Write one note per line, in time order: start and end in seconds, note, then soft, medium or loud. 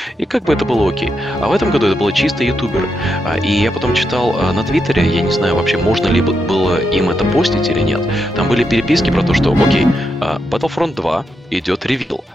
0.48 0.57 C#2 soft
0.48 2.76 C#3 soft
0.48 0.75 F3 soft
0.48 1.30 G#4 medium
0.48 4.94 C#5 soft
0.48 2.70 G#5 soft
0.78 0.86 C#2 soft
0.78 0.86 C#3 soft
0.78 1.90 C#4 soft
1.05 1.13 C#2 soft
1.05 1.14 C#3 soft
1.05 2.18 G#4 soft
1.34 1.42 C#2 soft
1.34 1.43 C#2 soft
1.34 1.42 C#3 soft
1.34 2.46 F4 soft
1.34 1.62 F#4 medium
1.62 1.70 C#2 medium
1.62 1.70 C#2 soft
1.62 1.88 F3 medium
1.62 2.77 G#3 soft
1.62 2.04 F4 medium
1.91 3.57 C#4 soft
2.04 2.18 D#4 medium
2.18 2.26 C#2 soft
2.18 2.27 C#3 soft
2.18 2.37 C#4 medium
2.18 2.77 G#4 soft
2.37 2.45 F4 medium
2.46 2.54 C#2 soft
2.46 2.55 C#2 soft
2.46 2.54 C#3 soft
2.46 2.77 F4 soft
2.56 2.74 D#4 medium
2.73 2.83 F#1 medium
2.73 5.00 F#2 soft
2.73 2.83 F#2 medium
2.73 3.00 F#3 medium
2.73 3.29 C#4 medium
2.73 4.94 A5 medium
3.02 3.10 F#1 soft
3.02 3.11 F#2 soft
3.02 3.11 C#3 soft
3.02 4.12 A3 soft
3.29 3.38 F#1 soft
3.29 3.40 F#2 soft
3.29 3.38 C#3 soft
3.29 3.58 D#4 medium
3.29 4.40 F#4 soft
3.58 3.66 F#1 soft
3.58 3.67 F#2 soft
3.58 3.67 C#3 soft
3.58 3.85 C#4 medium
3.58 4.68 C#4 soft
3.85 3.93 F#1 medium
3.85 3.94 F#2 medium
3.85 5.00 C#3 medium
3.85 4.12 F#3 medium
3.85 4.68 A3 medium
4.14 5.00 A3 soft
4.40 4.49 F#1 soft
4.40 4.49 F#2 medium
4.40 4.48 C#3 medium
4.40 4.99 F#4 soft
4.68 4.77 F#1 medium
4.68 4.77 F#2 soft
4.68 4.76 C#3 medium
4.68 4.99 C#4 soft
4.96 5.04 F1 medium
4.96 5.04 F2 medium
4.96 6.12 F2 medium
4.96 5.23 G#3 medium
4.96 5.77 G#4 medium
4.96 6.07 C5 medium
4.96 6.08 F5 medium
5.24 5.32 F1 soft
5.24 5.33 F2 soft
5.24 5.33 F3 soft
5.24 6.12 C4 soft
5.51 5.59 F1 medium
5.51 5.61 F2 medium
5.51 5.61 C3 medium
5.51 6.12 G#4 medium
5.80 5.88 F1 soft
5.80 5.90 F2 soft
5.80 5.88 F3 medium
5.80 6.08 F4 medium
5.80 6.12 F4 soft
6.08 6.16 F#1 medium
6.08 6.17 F#2 medium
6.08 7.25 F#2 medium
6.08 6.35 A#3 medium
6.08 6.52 D#4 medium
6.08 7.22 A#4 medium
6.08 8.38 D#5 medium
6.38 7.25 A#3 soft
6.53 6.66 A#4 medium
6.65 6.73 F#1 medium
6.65 6.73 F#2 medium
6.65 6.73 D#3 medium
6.65 7.08 G#4 medium
6.65 7.25 A#4 soft
6.93 7.01 F#1 medium
6.93 7.01 F#2 soft
6.93 7.02 F#3 medium
6.93 8.07 D#4 medium
7.11 7.24 F#4 medium
7.21 7.29 G#1 medium
7.21 8.41 G#2 medium
7.21 7.30 G#2 medium
7.21 7.48 G#3 medium
7.21 8.07 F4 medium
7.21 8.37 C5 medium
7.50 7.58 G#1 medium
7.50 7.58 G#2 soft
7.50 7.59 D#3 soft
7.50 8.41 C4 soft
7.78 7.86 G#1 soft
7.78 7.88 G#2 soft
7.78 7.88 C3 soft
7.78 8.97 G#4 soft
8.07 8.15 G#1 soft
8.07 8.18 G#2 soft
8.07 8.17 D#3 soft
8.07 8.22 D#4 medium
8.07 8.41 D#4 soft
8.37 8.45 C#2 medium
8.37 9.53 C#3 medium
8.37 8.47 C#3 medium
8.37 8.66 G#3 medium
8.37 9.26 C#4 medium
8.37 9.37 C#5 soft
8.37 9.36 F5 soft
8.54 8.60 C#3 soft
8.61 8.69 C#3 soft
8.68 8.77 C#3 soft
8.68 9.55 C#4 soft
8.78 8.84 C#3 soft
8.86 8.93 C#3 soft
8.94 9.05 C#2 soft
8.94 9.01 C#3 medium
8.94 9.05 C#3 medium
8.98 9.08 C#3 medium
8.98 9.26 F3 medium
8.98 9.57 G#4 soft
9.09 9.17 C#3 medium
9.18 9.24 C#3 medium
9.25 9.36 C#2 soft
9.25 9.32 C#3 medium
9.25 9.57 C#3 medium
9.25 9.35 F3 soft
9.25 9.57 F4 soft
9.33 9.40 C#3 medium
9.41 9.49 C#3 medium
9.53 9.91 C#2 medium
9.53 9.91 C#3 medium
9.53 9.85 C#3 medium
9.53 9.91 C#4 medium
9.58 9.91 C#3 medium
9.58 9.83 C#4 medium
9.58 9.91 F4 medium
9.58 9.91 G#4 medium
9.58 9.92 C#5 medium
9.58 9.91 F5 medium
9.63 9.91 F5 medium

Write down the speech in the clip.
и как бы это было окей. А в этом году это было чисто ютуберы. А, и я потом читал а, на Твиттере, я не знаю вообще, можно ли было им это постить или нет. Там были переписки про то, что, окей, а, Battlefront 2 идет ревил.